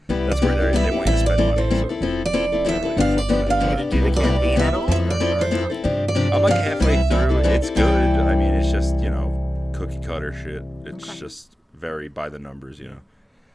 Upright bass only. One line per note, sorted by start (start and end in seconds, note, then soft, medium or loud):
0.09 0.86 C2 medium
1.05 1.82 A1 medium
2.01 2.78 F1 medium
2.96 3.74 G1 medium
3.92 4.70 C2 medium
4.88 5.65 F2 medium
5.85 6.61 G2 medium
6.80 7.57 C2 medium
7.76 10.79 C2 medium